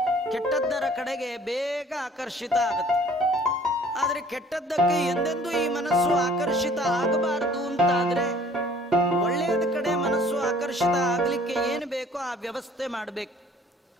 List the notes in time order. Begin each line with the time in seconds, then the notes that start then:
0.07 F5
0.26 A4
0.45 C5
0.63 D#5
0.82 F5
2.52 F5
2.71 A5
2.89 F5
3.08 D#5
3.21 F#5
3.33 A5
3.46 C6
3.65 A#5
3.83 A5
4.02 C6
4.78 F3 F4 F5
5.16 A#3 A#4 C#5
5.53 A#3 A#4 C#5
5.90 F3 F4 F5
6.09 F3 F4 F5
6.47 A3 A4 C5
6.84 F3 F4 F5
7.03 A3 A4 C5
7.41 A#3 A#4 C#5
7.79 F3 F4 F5
8.16 A#3 A#4 C#5
8.54 A#3 A#4 C#5
8.92 F3 F4 F5
9.11 F3 F4 F5
9.48 A3 A4 C5
9.86 F3 F4 F5
10.05 A3 A4 C5
10.42 A#3 A#4 C#5
10.80 F3 F4 F5
11.18 A#3 A#4 C#5
11.55 A#3 A#4 C#5